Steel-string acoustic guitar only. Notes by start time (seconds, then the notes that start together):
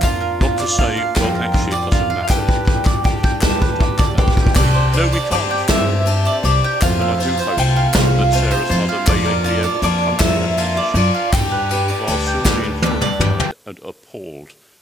0.03 F3 A#3 D4 F4 A#4
0.78 A#3 D4 F4 A#4
1.16 F3 A#3 D4 F4 A#4
1.92 D4 F4 A#4
2.29 G3 D4 G4 B4
3.04 G3 D4 G4 B4
3.41 G3 D4 G4 B4
4.17 D4 G4 B4
4.56 C4 D4 G4 C5
4.94 D4 G4 C5
5.31 C4 D4 G4 C5
5.68 C4 D4 G4 C5
6.06 C4 D4 G4 C5
6.43 D4 G4 C5
6.81 F3 A3 C4 F4 C5
7.20 C4 F4 C5
7.58 A3 C4 F4 C5
7.95 F3 A3 C4 F4 C5
8.32 A3 C4 F4 C5
8.69 C4 F4 C5
9.07 F3 A#3 D4 F4 A#4
9.44 D4 F4 A#4
9.82 A#3 D4 F4 A#4
10.21 F3 A#3 D4 F4 A#4
10.57 A#3 D4 F4 A#4
10.95 D4 F4 A#4
11.33 G3 D4 G4 B4
11.71 D4 G4 B4
12.08 G3 D4 G4 B4
12.46 G3 D4 G4 B4
12.84 G3 D4 G4 B4
13.20 D4 G4 B4